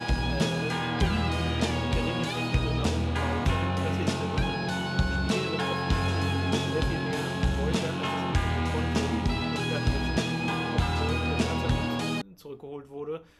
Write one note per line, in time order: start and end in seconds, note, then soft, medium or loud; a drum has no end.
0.00 0.38 E2 medium
0.00 0.68 E2 medium
0.00 0.10 B2 medium
0.00 0.69 B2 medium
0.00 1.01 E3 medium
0.00 0.69 G#3 medium
0.00 0.39 B3 medium
0.00 0.70 B3 medium
0.00 0.69 G#4 medium
0.00 1.04 G#5 medium
0.08 0.35 B1 medium
0.08 0.40 B2 medium
0.08 0.42 E3 medium
0.08 kick medium
0.08 open hi-hat medium
0.39 0.99 E2 medium
0.39 1.00 B2 medium
0.39 0.92 E3 medium
0.39 1.03 E3 medium
0.39 1.31 B3 medium
0.39 snare loud
0.39 open hi-hat medium
0.70 1.00 E2 medium
0.70 1.00 B2 medium
0.70 1.00 D#3 medium
0.70 1.00 G#3 medium
0.70 1.00 B3 medium
0.70 1.62 G#4 medium
0.70 0.99 G#4 medium
0.70 open hi-hat medium
0.99 1.61 E2 medium
0.99 3.13 E2 medium
0.99 2.06 E2 medium
0.99 1.63 B2 medium
0.99 3.13 B2 medium
0.99 2.57 E3 medium
0.99 1.29 E5 medium
0.99 kick loud
0.99 open hi-hat medium
1.03 1.64 E3 medium
1.03 3.14 G#3 medium
1.03 3.14 B3 medium
1.03 3.14 G#4 medium
1.29 2.83 B3 medium
1.29 1.60 D#5 medium
1.29 open hi-hat medium
1.61 2.22 E2 medium
1.61 2.24 B2 medium
1.61 2.26 E3 medium
1.61 2.23 G#4 medium
1.61 1.91 C#5 medium
1.61 snare loud
1.61 open hi-hat medium
1.92 2.53 D#4 medium
1.92 2.24 C#5 medium
1.92 kick medium
1.92 open hi-hat medium
2.23 2.82 E2 medium
2.23 2.55 B2 medium
2.23 2.52 E3 loud
2.23 3.15 G#4 medium
2.23 2.81 D#5 medium
2.23 open hi-hat medium
2.52 2.80 B1 loud
2.52 2.84 B2 medium
2.52 2.86 E3 medium
2.52 3.46 D#4 medium
2.52 kick medium
2.52 open hi-hat medium
2.83 3.43 E2 medium
2.83 3.36 E2 medium
2.83 3.44 B2 medium
2.83 3.47 E3 medium
2.83 3.45 B3 medium
2.83 snare loud
2.83 open hi-hat medium
3.15 3.45 E2 medium
3.15 3.45 B2 medium
3.15 3.45 D#3 medium
3.15 3.44 G#3 medium
3.15 3.44 B3 medium
3.15 3.44 G#4 medium
3.15 3.46 G#4 medium
3.15 open hi-hat soft
3.45 4.06 F#2 medium
3.45 5.58 F#2 medium
3.45 4.50 F#2 medium
3.45 4.07 C#3 medium
3.45 5.58 C#3 medium
3.45 5.89 E3 medium
3.45 5.60 E3 medium
3.45 4.09 F#3 medium
3.45 5.59 A3 medium
3.45 kick loud
3.45 open hi-hat medium
3.49 5.59 C#4 medium
3.49 5.58 F#4 medium
3.77 5.28 A3 medium
3.77 open hi-hat soft
4.07 4.66 F#2 medium
4.07 4.68 C#3 medium
4.07 4.69 F#3 medium
4.07 4.68 A4 medium
4.07 snare loud
4.07 open hi-hat medium
4.38 4.98 C#4 medium
4.38 4.69 G#5 medium
4.38 kick medium
4.38 open hi-hat soft
4.67 5.28 F#2 medium
4.67 5.00 C#3 medium
4.67 4.97 F#3 loud
4.67 5.58 A4 medium
4.67 5.31 F#5 medium
4.67 open hi-hat medium
4.98 5.25 C#2 medium
4.98 5.29 C#3 medium
4.98 5.31 F#3 medium
4.98 6.51 C#4 medium
4.98 kick medium
4.98 open hi-hat soft
5.29 5.88 F#2 medium
5.29 5.90 C#3 medium
5.29 5.82 F#3 medium
5.29 5.91 F#3 medium
5.29 6.19 A3 medium
5.29 5.61 E5 medium
5.29 snare medium
5.29 open hi-hat medium
5.59 5.89 F#2 medium
5.59 5.89 C#3 medium
5.59 5.91 E3 medium
5.59 5.88 A3 medium
5.59 5.88 C#4 medium
5.59 5.88 F#4 medium
5.59 6.50 A4 medium
5.59 8.00 G#5 medium
5.59 open hi-hat soft
5.90 6.49 F#2 medium
5.90 8.02 F#2 medium
5.90 6.95 F#2 medium
5.90 8.02 C#3 medium
5.90 6.51 C#3 medium
5.90 9.40 E3 medium
5.90 8.05 E3 medium
5.90 6.52 F#3 medium
5.90 8.03 A3 medium
5.90 8.03 C#4 medium
5.90 8.02 F#4 medium
5.90 kick loud
5.90 open hi-hat medium
6.07 snare soft
6.20 7.72 A3 medium
6.20 open hi-hat soft
6.50 7.09 F#2 medium
6.50 7.12 C#3 medium
6.50 7.13 F#3 medium
6.50 7.10 A4 medium
6.50 snare medium
6.50 open hi-hat medium
6.81 7.40 C#4 medium
6.81 kick medium
6.81 open hi-hat medium
7.11 7.71 F#2 medium
7.11 7.44 C#3 medium
7.11 7.41 F#3 medium
7.11 8.03 A4 medium
7.11 open hi-hat medium
7.42 7.69 C#2 medium
7.42 7.72 C#3 medium
7.42 7.74 F#3 medium
7.42 8.34 C#4 medium
7.42 kick medium
7.42 open hi-hat medium
7.72 8.32 F#2 medium
7.72 8.32 C#3 medium
7.72 8.26 F#3 medium
7.72 8.33 F#3 medium
7.72 8.34 A3 medium
7.72 snare loud
7.72 open hi-hat medium
8.03 8.32 F#2 medium
8.03 8.33 C#3 medium
8.03 10.50 E3 medium
8.03 8.33 A3 medium
8.03 8.32 C#4 medium
8.03 8.32 F#4 medium
8.03 8.34 A4 medium
8.03 open hi-hat soft
8.33 10.45 E2 medium
8.33 8.93 E2 medium
8.33 9.39 E2 medium
8.33 10.46 B2 medium
8.33 8.94 B2 medium
8.33 8.96 E3 loud
8.33 10.47 G#3 medium
8.33 10.47 B3 medium
8.33 10.47 G#4 medium
8.33 kick loud
8.33 open hi-hat medium
8.65 10.16 B3 medium
8.65 open hi-hat soft
8.94 9.54 E2 medium
8.94 9.55 B2 medium
8.94 9.57 E3 medium
8.94 9.55 G#4 medium
8.94 snare loud
8.94 open hi-hat medium
9.25 kick medium
9.25 open hi-hat soft
9.30 9.59 E5 medium
9.55 10.15 E2 medium
9.55 9.87 B2 medium
9.55 9.85 E3 medium
9.55 10.47 G#4 medium
9.55 open hi-hat medium
9.60 10.84 G#5 medium
9.85 10.13 B1 medium
9.85 10.16 B2 medium
9.85 10.18 E3 medium
9.85 kick medium
9.85 open hi-hat soft
10.16 10.77 E2 medium
10.16 10.78 B2 medium
10.16 10.69 E3 medium
10.16 10.81 E3 medium
10.16 11.08 B3 medium
10.16 snare loud
10.16 open hi-hat medium
10.48 10.78 E2 medium
10.48 10.78 B2 medium
10.48 10.78 D#3 medium
10.48 10.77 G#3 medium
10.48 10.77 B3 medium
10.48 10.77 G#4 medium
10.48 11.38 G#4 medium
10.48 open hi-hat soft
10.78 11.37 E2 medium
10.78 11.83 E2 medium
10.78 12.22 E2 medium
10.78 11.39 B2 medium
10.78 12.22 B2 medium
10.78 11.41 E3 loud
10.78 12.22 G#3 medium
10.78 12.22 B3 medium
10.78 12.22 G#4 medium
10.78 11.08 E5 medium
10.78 kick loud
10.78 open hi-hat medium
10.95 snare soft
11.09 12.22 B3 medium
11.09 11.40 D#5 medium
11.09 open hi-hat medium
11.38 11.98 E2 medium
11.38 11.99 B2 medium
11.38 12.02 E3 medium
11.38 11.99 G#4 medium
11.38 11.69 C#5 medium
11.38 snare loud
11.38 open hi-hat medium
11.69 12.22 D#4 medium
11.69 12.00 C#5 medium
11.69 kick medium
11.69 open hi-hat medium
11.99 12.22 E2 medium
11.99 12.22 B2 medium
11.99 12.22 E3 loud
11.99 12.22 G#4 medium
11.99 12.22 D#5 medium
11.99 open hi-hat medium